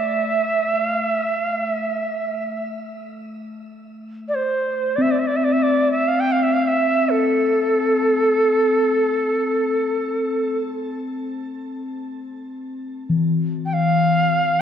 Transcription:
0, 0, Header, 1, 3, 480
1, 0, Start_track
1, 0, Key_signature, 0, "minor"
1, 0, Tempo, 500000
1, 14028, End_track
2, 0, Start_track
2, 0, Title_t, "Native American-style wooden flute"
2, 0, Program_c, 0, 77
2, 0, Note_on_c, 0, 76, 77
2, 788, Note_off_c, 0, 76, 0
2, 788, Note_on_c, 0, 77, 77
2, 999, Note_off_c, 0, 77, 0
2, 999, Note_on_c, 0, 76, 77
2, 1345, Note_off_c, 0, 76, 0
2, 1345, Note_on_c, 0, 77, 77
2, 1556, Note_off_c, 0, 77, 0
2, 1556, Note_on_c, 0, 76, 77
2, 2558, Note_off_c, 0, 76, 0
2, 4113, Note_on_c, 0, 74, 52
2, 4172, Note_on_c, 0, 72, 70
2, 4187, Note_off_c, 0, 74, 0
2, 4760, Note_on_c, 0, 74, 70
2, 4775, Note_off_c, 0, 72, 0
2, 4816, Note_on_c, 0, 76, 75
2, 4831, Note_off_c, 0, 74, 0
2, 4906, Note_on_c, 0, 74, 71
2, 4920, Note_off_c, 0, 76, 0
2, 4987, Note_on_c, 0, 76, 62
2, 5001, Note_off_c, 0, 74, 0
2, 5059, Note_on_c, 0, 74, 65
2, 5073, Note_off_c, 0, 76, 0
2, 5148, Note_on_c, 0, 76, 64
2, 5162, Note_off_c, 0, 74, 0
2, 5224, Note_on_c, 0, 74, 64
2, 5239, Note_off_c, 0, 76, 0
2, 5304, Note_on_c, 0, 76, 68
2, 5319, Note_off_c, 0, 74, 0
2, 5401, Note_on_c, 0, 74, 81
2, 5416, Note_off_c, 0, 76, 0
2, 5673, Note_off_c, 0, 74, 0
2, 5679, Note_on_c, 0, 76, 76
2, 5834, Note_on_c, 0, 77, 76
2, 5849, Note_off_c, 0, 76, 0
2, 5952, Note_on_c, 0, 79, 82
2, 5966, Note_off_c, 0, 77, 0
2, 6066, Note_on_c, 0, 77, 73
2, 6080, Note_off_c, 0, 79, 0
2, 6171, Note_on_c, 0, 76, 75
2, 6186, Note_off_c, 0, 77, 0
2, 6267, Note_on_c, 0, 77, 81
2, 6282, Note_off_c, 0, 76, 0
2, 6408, Note_on_c, 0, 76, 75
2, 6422, Note_off_c, 0, 77, 0
2, 6815, Note_on_c, 0, 69, 80
2, 6829, Note_off_c, 0, 76, 0
2, 10170, Note_off_c, 0, 69, 0
2, 13114, Note_on_c, 0, 79, 53
2, 13187, Note_on_c, 0, 77, 88
2, 13201, Note_off_c, 0, 79, 0
2, 14028, Note_off_c, 0, 77, 0
2, 14028, End_track
3, 0, Start_track
3, 0, Title_t, "Singing bowl"
3, 0, Program_c, 1, 14
3, 0, Note_on_c, 1, 57, 51
3, 3124, Note_off_c, 1, 57, 0
3, 4784, Note_on_c, 1, 60, 63
3, 12574, Note_on_c, 1, 52, 63
3, 12806, Note_off_c, 1, 60, 0
3, 14028, Note_off_c, 1, 52, 0
3, 14028, End_track
0, 0, End_of_file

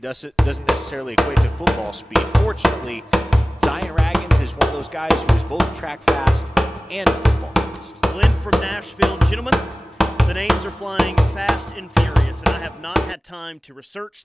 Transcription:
0, 0, Header, 1, 2, 480
1, 0, Start_track
1, 0, Tempo, 490597
1, 379, Time_signature, 4, 2, 24, 8
1, 12844, End_track
2, 0, Start_track
2, 0, Title_t, "Cajon"
2, 381, Note_on_c, 9, 36, 102
2, 478, Note_off_c, 9, 36, 0
2, 672, Note_on_c, 9, 38, 102
2, 770, Note_off_c, 9, 38, 0
2, 856, Note_on_c, 9, 38, 43
2, 954, Note_off_c, 9, 38, 0
2, 1156, Note_on_c, 9, 38, 93
2, 1253, Note_off_c, 9, 38, 0
2, 1338, Note_on_c, 9, 36, 101
2, 1436, Note_off_c, 9, 36, 0
2, 1634, Note_on_c, 9, 38, 88
2, 1732, Note_off_c, 9, 38, 0
2, 1821, Note_on_c, 9, 38, 45
2, 1919, Note_off_c, 9, 38, 0
2, 2109, Note_on_c, 9, 38, 94
2, 2207, Note_off_c, 9, 38, 0
2, 2298, Note_on_c, 9, 36, 99
2, 2396, Note_off_c, 9, 36, 0
2, 2590, Note_on_c, 9, 38, 104
2, 2688, Note_off_c, 9, 38, 0
2, 2772, Note_on_c, 9, 38, 40
2, 2870, Note_off_c, 9, 38, 0
2, 3066, Note_on_c, 9, 38, 99
2, 3164, Note_off_c, 9, 38, 0
2, 3255, Note_on_c, 9, 36, 93
2, 3353, Note_off_c, 9, 36, 0
2, 3552, Note_on_c, 9, 38, 94
2, 3650, Note_off_c, 9, 38, 0
2, 3738, Note_on_c, 9, 38, 48
2, 3836, Note_off_c, 9, 38, 0
2, 3897, Note_on_c, 9, 36, 70
2, 3995, Note_off_c, 9, 36, 0
2, 4033, Note_on_c, 9, 38, 34
2, 4057, Note_off_c, 9, 38, 0
2, 4057, Note_on_c, 9, 38, 84
2, 4155, Note_off_c, 9, 38, 0
2, 4217, Note_on_c, 9, 36, 105
2, 4315, Note_off_c, 9, 36, 0
2, 4513, Note_on_c, 9, 38, 97
2, 4611, Note_off_c, 9, 38, 0
2, 4696, Note_on_c, 9, 38, 38
2, 4794, Note_off_c, 9, 38, 0
2, 4995, Note_on_c, 9, 38, 104
2, 5093, Note_off_c, 9, 38, 0
2, 5176, Note_on_c, 9, 36, 96
2, 5274, Note_off_c, 9, 36, 0
2, 5479, Note_on_c, 9, 38, 89
2, 5577, Note_off_c, 9, 38, 0
2, 5662, Note_on_c, 9, 38, 46
2, 5760, Note_off_c, 9, 38, 0
2, 5947, Note_on_c, 9, 38, 96
2, 6045, Note_off_c, 9, 38, 0
2, 6136, Note_on_c, 9, 36, 106
2, 6234, Note_off_c, 9, 36, 0
2, 6428, Note_on_c, 9, 38, 108
2, 6526, Note_off_c, 9, 38, 0
2, 6614, Note_on_c, 9, 38, 39
2, 6712, Note_off_c, 9, 38, 0
2, 6912, Note_on_c, 9, 38, 106
2, 7010, Note_off_c, 9, 38, 0
2, 7097, Note_on_c, 9, 36, 98
2, 7194, Note_off_c, 9, 36, 0
2, 7398, Note_on_c, 9, 38, 90
2, 7496, Note_off_c, 9, 38, 0
2, 7575, Note_on_c, 9, 38, 45
2, 7673, Note_off_c, 9, 38, 0
2, 7860, Note_on_c, 9, 38, 90
2, 7958, Note_off_c, 9, 38, 0
2, 8053, Note_on_c, 9, 36, 108
2, 8151, Note_off_c, 9, 36, 0
2, 8344, Note_on_c, 9, 38, 98
2, 8442, Note_off_c, 9, 38, 0
2, 8529, Note_on_c, 9, 38, 39
2, 8627, Note_off_c, 9, 38, 0
2, 8829, Note_on_c, 9, 38, 95
2, 8927, Note_off_c, 9, 38, 0
2, 9014, Note_on_c, 9, 36, 98
2, 9112, Note_off_c, 9, 36, 0
2, 9318, Note_on_c, 9, 38, 93
2, 9416, Note_off_c, 9, 38, 0
2, 9502, Note_on_c, 9, 38, 45
2, 9600, Note_off_c, 9, 38, 0
2, 9789, Note_on_c, 9, 38, 89
2, 9887, Note_off_c, 9, 38, 0
2, 9976, Note_on_c, 9, 36, 105
2, 10074, Note_off_c, 9, 36, 0
2, 10270, Note_on_c, 9, 38, 109
2, 10368, Note_off_c, 9, 38, 0
2, 10451, Note_on_c, 9, 38, 41
2, 10549, Note_off_c, 9, 38, 0
2, 10757, Note_on_c, 9, 38, 99
2, 10855, Note_off_c, 9, 38, 0
2, 10937, Note_on_c, 9, 36, 94
2, 11035, Note_off_c, 9, 36, 0
2, 11238, Note_on_c, 9, 38, 85
2, 11336, Note_off_c, 9, 38, 0
2, 11421, Note_on_c, 9, 38, 44
2, 11519, Note_off_c, 9, 38, 0
2, 11708, Note_on_c, 9, 38, 94
2, 11715, Note_on_c, 9, 36, 77
2, 11806, Note_off_c, 9, 38, 0
2, 11813, Note_off_c, 9, 36, 0
2, 11899, Note_on_c, 9, 36, 95
2, 11997, Note_off_c, 9, 36, 0
2, 12193, Note_on_c, 9, 38, 94
2, 12290, Note_off_c, 9, 38, 0
2, 12376, Note_on_c, 9, 38, 44
2, 12474, Note_off_c, 9, 38, 0
2, 12679, Note_on_c, 9, 38, 104
2, 12777, Note_off_c, 9, 38, 0
2, 12844, End_track
0, 0, End_of_file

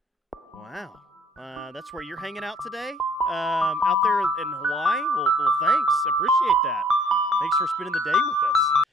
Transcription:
0, 0, Header, 1, 2, 480
1, 0, Start_track
1, 0, Tempo, 410959
1, 385, Time_signature, 4, 2, 24, 8
1, 10320, End_track
2, 0, Start_track
2, 0, Title_t, "Synth bell"
2, 0, Program_c, 0, 98
2, 384, Note_on_c, 0, 86, 103
2, 602, Note_off_c, 0, 86, 0
2, 626, Note_on_c, 0, 83, 75
2, 844, Note_off_c, 0, 83, 0
2, 869, Note_on_c, 0, 86, 75
2, 1085, Note_off_c, 0, 86, 0
2, 1106, Note_on_c, 0, 88, 81
2, 1324, Note_off_c, 0, 88, 0
2, 1589, Note_on_c, 0, 90, 80
2, 1805, Note_off_c, 0, 90, 0
2, 1826, Note_on_c, 0, 86, 83
2, 2277, Note_off_c, 0, 86, 0
2, 2307, Note_on_c, 0, 88, 103
2, 2525, Note_off_c, 0, 88, 0
2, 2544, Note_on_c, 0, 86, 77
2, 2763, Note_off_c, 0, 86, 0
2, 2784, Note_on_c, 0, 88, 78
2, 3003, Note_off_c, 0, 88, 0
2, 3028, Note_on_c, 0, 86, 78
2, 3245, Note_off_c, 0, 86, 0
2, 3503, Note_on_c, 0, 84, 80
2, 3722, Note_off_c, 0, 84, 0
2, 3743, Note_on_c, 0, 83, 85
2, 4196, Note_off_c, 0, 83, 0
2, 4222, Note_on_c, 0, 86, 97
2, 4441, Note_off_c, 0, 86, 0
2, 4465, Note_on_c, 0, 83, 83
2, 4683, Note_off_c, 0, 83, 0
2, 4706, Note_on_c, 0, 86, 73
2, 4924, Note_off_c, 0, 86, 0
2, 4952, Note_on_c, 0, 88, 73
2, 5167, Note_off_c, 0, 88, 0
2, 5426, Note_on_c, 0, 90, 84
2, 5644, Note_off_c, 0, 90, 0
2, 5671, Note_on_c, 0, 86, 81
2, 6120, Note_off_c, 0, 86, 0
2, 6145, Note_on_c, 0, 88, 97
2, 6363, Note_off_c, 0, 88, 0
2, 6383, Note_on_c, 0, 86, 74
2, 6602, Note_off_c, 0, 86, 0
2, 6627, Note_on_c, 0, 88, 85
2, 6844, Note_off_c, 0, 88, 0
2, 6866, Note_on_c, 0, 86, 66
2, 7084, Note_off_c, 0, 86, 0
2, 7340, Note_on_c, 0, 84, 83
2, 7560, Note_off_c, 0, 84, 0
2, 7587, Note_on_c, 0, 83, 76
2, 7804, Note_off_c, 0, 83, 0
2, 8063, Note_on_c, 0, 86, 108
2, 8282, Note_off_c, 0, 86, 0
2, 8305, Note_on_c, 0, 83, 73
2, 8523, Note_off_c, 0, 83, 0
2, 8549, Note_on_c, 0, 86, 78
2, 8765, Note_off_c, 0, 86, 0
2, 8786, Note_on_c, 0, 88, 79
2, 9004, Note_off_c, 0, 88, 0
2, 9269, Note_on_c, 0, 90, 77
2, 9485, Note_off_c, 0, 90, 0
2, 9506, Note_on_c, 0, 86, 81
2, 9957, Note_off_c, 0, 86, 0
2, 9987, Note_on_c, 0, 88, 105
2, 10204, Note_off_c, 0, 88, 0
2, 10225, Note_on_c, 0, 86, 76
2, 10320, Note_off_c, 0, 86, 0
2, 10320, End_track
0, 0, End_of_file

